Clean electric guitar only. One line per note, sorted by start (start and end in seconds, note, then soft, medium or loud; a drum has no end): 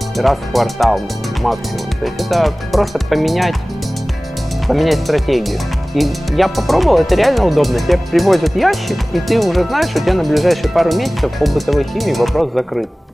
0.00 0.23 F4 medium
0.00 0.23 G4 medium
0.00 0.23 A#4 medium
0.00 0.23 C#5 loud
0.42 0.62 F4 medium
0.42 0.62 G4 medium
0.42 0.62 A#4 medium
0.42 0.62 C#5 medium
0.82 0.96 F4 medium
0.82 0.96 G4 medium
0.82 0.96 A#4 medium
0.82 0.97 C#5 loud
1.09 muted clean electric guitar stroke soft
1.24 1.44 F4 medium
1.24 1.44 G4 medium
1.24 1.44 A#4 medium
1.24 1.44 C#5 loud
1.64 muted clean electric guitar stroke soft
1.91 2.26 F4 loud
1.91 2.26 G4 loud
1.91 2.26 A#4 medium
1.91 2.26 C#5 loud
2.60 2.80 F4 medium
2.60 2.80 G4 medium
2.60 2.80 A#4 medium
2.60 2.80 C#5 loud
3.00 3.15 F4 medium
3.00 3.15 G4 medium
3.00 3.15 A#4 medium
3.00 3.15 C#5 loud
3.28 muted clean electric guitar stroke soft
3.41 3.62 F4 medium
3.41 3.62 G4 medium
3.41 3.62 A#4 medium
3.41 3.62 C#5 loud
3.82 muted clean electric guitar stroke soft
4.09 4.44 E4 loud
4.09 4.44 F4 loud
4.09 4.44 C5 loud
4.09 4.44 D5 loud
4.78 4.98 E4 medium
4.78 4.98 F4 medium
4.78 4.98 C5 medium
4.78 4.99 D5 loud
5.18 5.33 E4 medium
5.18 5.33 F4 medium
5.18 5.33 C5 medium
5.18 5.33 D5 loud
5.45 muted clean electric guitar stroke soft
5.59 5.80 E4 loud
5.59 5.80 F4 medium
5.59 5.80 C5 medium
5.59 5.80 D5 medium
6.00 muted clean electric guitar stroke soft
6.27 6.62 E4 loud
6.27 6.62 F4 loud
6.27 6.62 C5 loud
6.27 6.62 D5 loud
6.96 7.17 E4 medium
6.96 7.17 F4 medium
6.96 7.17 C5 medium
6.96 7.17 D5 loud
7.36 7.51 E4 medium
7.36 7.51 F4 medium
7.36 7.51 C5 medium
7.36 7.51 D5 medium
7.64 muted clean electric guitar stroke soft
7.78 7.98 E4 medium
7.78 7.98 F4 medium
7.78 7.98 C5 medium
7.78 7.99 F5 loud
8.18 8.95 F4 medium
8.18 8.95 G4 medium
8.18 8.95 A#4 medium
8.18 8.95 C#5 loud
9.14 9.35 F4 medium
9.14 9.35 G4 medium
9.14 9.35 A#4 medium
9.14 9.35 C#5 loud
9.54 9.69 F4 medium
9.54 9.69 G4 medium
9.54 9.69 A#4 medium
9.54 9.69 E5 medium
9.82 muted clean electric guitar stroke soft
9.96 10.16 F4 medium
9.96 10.17 G4 medium
9.96 10.17 A#4 medium
9.96 10.17 E5 loud
10.36 muted clean electric guitar stroke soft
10.63 10.98 F4 loud
10.63 10.98 G4 loud
10.63 10.98 A#4 medium
10.63 10.99 E5 loud
11.33 11.53 F4 medium
11.33 11.53 G4 medium
11.33 11.53 A#4 medium
11.33 11.53 C#5 loud
11.73 11.87 F4 medium
11.73 11.87 G4 medium
11.73 11.87 A#4 medium
11.73 11.87 C#5 medium
12.01 muted clean electric guitar stroke soft
12.14 12.35 F4 medium
12.14 12.35 G4 medium
12.14 12.35 A#4 medium
12.14 12.35 E5 loud